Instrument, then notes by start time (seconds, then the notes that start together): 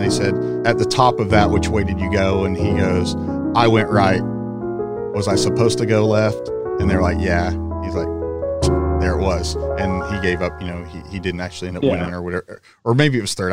grand piano
Already playing: F4
0.03 B2 F#3 A3
0.08 D#4
0.71 F#4
1.04 A4
1.30 E2 E3
1.37 G#3 D4
2.01 E4
2.32 G#4
2.59 F2 D#3
2.66 G#3
2.70 B3
3.28 C#4
3.44 D#4
3.60 F4
3.78 G#4
3.91 A#2 G#3 B3
3.95 D4
4.61 F4
4.79 G#4
4.96 A#4
5.14 B4
5.31 B2 F#3 A3 D#4
6.05 C#5
6.26 B4
6.47 A4
6.65 F#4
6.79 E2 E3
6.87 G#3 D4
7.71 E4
7.96 G#4
8.22 B4
8.42 C#5
8.62 D#2 C#3 F#3 F4
9.55 G#4
9.62 C#5
9.70 F5
9.80 G#5
9.90 C#6
10.01 F6
10.12 G#6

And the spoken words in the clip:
they said at the top of that which way did you go? And he goes i went right was i supposed to go left? And they're like yeah. He's like there it was. And he gave up you know he, he didn't actually end up Yeah. winning or whatever or maybe it was third.